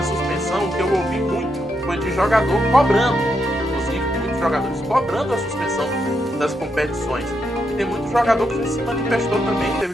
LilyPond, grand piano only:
\new Staff \with { instrumentName = "Grand piano" } { \clef bass \time 3/4 \key bes \lydian \tempo 4 = 110 r8 f16 r16 d'16 r16 c'16 r16 a16 r16 d16 r16 | r8 e16 r16 c'16 r16 bes16 r16 g16 r16 d16 r16 | r8 e16 r16 c'16 r16 bes16 r16 g16 r16 d16 r16 | r8 g16 r16 d'16 r16 c'16 r16 bes16 r16 d16 r16 |
r8 f16 r16 c'16 r16 bes16 r16 aes16 r16 d16 r16 | \key ees \mixolydian bes16 r16 ees16 r16 c'16 r16 bes16 r16 g16 r16 des16 r16 | }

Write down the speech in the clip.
suspensão, o que eu ouvi muito foi de jogador cobrando, inclusive muitos jogadores cobrando a suspensão das competições. E tem muito jogador que já se manifestou também. Teve